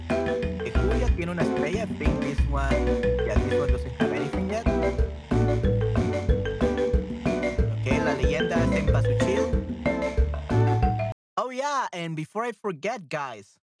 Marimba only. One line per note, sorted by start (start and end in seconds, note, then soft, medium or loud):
0.11 0.18 E5 loud
0.28 0.58 B4 medium
0.60 0.76 A4 medium
0.76 0.83 G4 medium
0.92 1.37 A4 medium
2.72 2.86 D5 loud
2.87 3.02 B4 medium
3.03 3.11 B4 medium
3.19 3.53 A4 medium
3.51 3.97 B4 medium
4.00 4.08 A4 medium
4.17 4.78 G4 medium
4.67 4.74 E5 medium
4.83 5.44 D5 medium
5.48 5.63 D5 medium
5.65 5.79 B4 medium
5.81 6.11 A4 medium
6.13 6.20 D5 medium
6.30 6.37 B4 medium
6.45 6.62 A4 medium
6.62 6.69 B4 medium
6.78 7.28 B4 medium
7.27 7.34 E5 medium
7.43 8.04 D5 medium
8.07 8.22 D5 medium
8.23 8.39 B4 medium
8.40 8.70 A4 loud
8.72 8.89 D5 medium
8.88 9.05 C5 medium
9.05 9.12 B4 medium
9.20 9.27 C5 loud
9.37 9.87 C5 medium
9.86 10.01 D5 loud
10.02 10.47 D5 medium
10.67 10.81 F#5 medium
10.83 10.98 F#5 loud
10.99 11.12 E5 medium